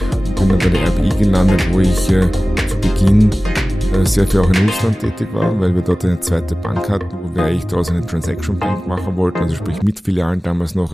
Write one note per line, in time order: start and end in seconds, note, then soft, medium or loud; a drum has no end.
0.00 5.00 G#3 medium
0.00 9.82 C4 medium
0.00 5.00 D#4 medium
0.00 1.07 F4 medium
0.00 9.82 F4 medium
0.00 5.00 C5 medium
0.00 9.82 D#5 medium
0.00 cross-stick medium
0.12 0.19 A#2 medium
0.12 kick loud
0.12 closed hi-hat medium
0.25 closed hi-hat soft
0.37 0.57 D#1 medium
0.37 0.44 F2 loud
0.37 cross-stick soft
0.37 open hi-hat loud
0.50 0.63 D#2 medium
0.50 cross-stick medium
0.61 0.72 F2 loud
0.61 kick loud
0.61 clap loud
0.61 closed hi-hat medium
0.74 0.88 G#2 medium
0.74 0.86 D#4 loud
0.74 0.86 F4 medium
0.74 0.86 G#4 medium
0.74 0.86 C5 loud
0.74 cross-stick medium
0.74 closed hi-hat medium
0.86 1.06 F1 medium
0.86 0.93 G#3 loud
0.86 open hi-hat medium
0.99 1.05 F2 medium
1.10 1.18 F2 medium
1.10 5.00 G4 medium
1.10 kick loud
1.10 cross-stick medium
1.10 closed hi-hat medium
1.24 closed hi-hat medium
1.35 1.55 F1 loud
1.35 open hi-hat loud
1.48 1.55 F3 loud
1.48 1.55 D#4 medium
1.48 1.56 F4 medium
1.48 1.55 G#4 medium
1.48 1.55 C5 medium
1.48 cross-stick soft
1.48 closed hi-hat soft
1.60 1.71 C3 medium
1.60 kick loud
1.60 clap loud
1.60 closed hi-hat medium
1.73 1.86 G#2 medium
1.73 closed hi-hat medium
1.84 2.04 F1 medium
1.84 1.92 G#3 loud
1.84 open hi-hat medium
1.97 cross-stick medium
2.09 2.16 A#2 medium
2.09 kick loud
2.09 closed hi-hat medium
2.22 cross-stick medium
2.22 closed hi-hat medium
2.33 2.53 D#1 medium
2.33 2.41 F2 loud
2.33 cross-stick soft
2.33 open hi-hat loud
2.47 2.60 D#2 medium
2.58 2.69 F2 loud
2.58 kick loud
2.58 cross-stick medium
2.58 clap loud
2.58 closed hi-hat medium
2.71 2.84 G#2 medium
2.71 cross-stick medium
2.71 closed hi-hat medium
2.83 3.02 F1 medium
2.83 2.90 G#3 loud
2.83 2.91 D#4 medium
2.83 2.91 F4 medium
2.83 2.91 G#4 medium
2.83 2.91 C5 medium
2.83 open hi-hat medium
2.96 3.02 F2 medium
3.07 3.15 F2 medium
3.07 kick loud
3.07 cross-stick medium
3.07 closed hi-hat medium
3.21 closed hi-hat medium
3.32 3.52 F1 loud
3.32 kick medium
3.32 open hi-hat loud
3.45 3.51 F3 loud
3.45 3.52 D#4 medium
3.45 3.52 F4 medium
3.45 3.52 G#4 medium
3.45 3.52 D#5 loud
3.45 cross-stick soft
3.45 closed hi-hat soft
3.56 3.67 C3 medium
3.56 kick loud
3.56 clap loud
3.56 closed hi-hat medium
3.70 3.83 G#2 medium
3.70 closed hi-hat medium
3.81 4.01 F1 medium
3.81 3.88 G#3 loud
3.81 open hi-hat medium
3.94 cross-stick medium
3.94 closed hi-hat soft
4.06 4.13 A#2 medium
4.06 kick loud
4.06 closed hi-hat medium
4.19 closed hi-hat medium
4.30 4.50 D#1 medium
4.30 cross-stick soft
4.30 open hi-hat loud
4.43 4.56 F2 loud
4.43 cross-stick medium
4.43 closed hi-hat soft
4.55 4.70 F3 medium
4.55 clap loud
4.55 closed hi-hat medium
4.68 4.74 F2 loud
4.68 4.80 D#4 loud
4.68 4.79 F4 medium
4.68 4.80 G#4 medium
4.68 4.80 C5 loud
4.68 cross-stick medium
4.68 closed hi-hat medium
4.79 4.94 G#2 loud
4.79 open hi-hat medium
4.93 4.99 F3 loud
4.93 closed hi-hat soft
5.04 5.11 F2 medium
5.04 9.82 G#3 medium
5.04 9.82 D#4 medium
5.04 8.93 F4 medium
5.04 9.82 C5 medium
5.04 cross-stick medium
5.42 5.48 F3 loud
5.42 5.49 D#4 medium
5.42 5.49 F4 medium
5.42 5.49 G#4 medium
5.42 5.49 C5 medium
5.42 cross-stick soft
5.53 5.64 C3 medium
5.66 5.79 G#2 medium
5.78 5.85 G#3 loud
5.91 cross-stick medium
6.02 6.10 A#2 medium
6.27 6.34 F2 medium
6.27 cross-stick soft
6.40 6.53 D#2 medium
6.51 6.62 F2 loud
6.65 6.77 G#2 medium
6.65 cross-stick medium
6.76 6.83 G#3 loud
6.76 6.84 D#4 medium
6.76 6.84 F4 medium
6.76 6.84 G#4 medium
6.76 6.84 C5 medium
6.89 6.96 F2 medium
7.01 7.08 F2 medium
7.01 cross-stick medium
7.38 7.45 F3 loud
7.38 7.46 D#4 medium
7.38 7.46 F4 medium
7.38 7.46 G#4 medium
7.38 7.46 D#5 medium
7.38 cross-stick soft
7.50 7.61 C3 medium
7.63 7.76 G#2 medium
7.74 7.82 G#3 loud
7.88 cross-stick medium
7.99 8.06 A#2 medium
8.24 8.31 F2 loud
8.24 cross-stick soft
8.37 8.50 D#2 medium
8.48 8.59 F2 loud
8.61 8.74 G#2 medium
8.61 8.73 D#4 medium
8.61 8.73 F4 medium
8.61 8.73 G#4 medium
8.61 8.73 C5 loud
8.61 cross-stick medium
8.73 8.80 G#3 loud
8.86 8.92 F2 medium
8.97 9.05 F2 medium
8.97 9.82 G4 medium
8.97 cross-stick medium
8.97 riser medium
9.35 9.42 F3 loud
9.35 9.42 D#4 medium
9.35 9.42 F4 medium
9.35 9.42 G#4 medium
9.35 9.42 C5 medium
9.35 cross-stick soft
9.47 9.57 C3 medium
9.60 9.73 G#2 medium
9.71 9.78 G#3 loud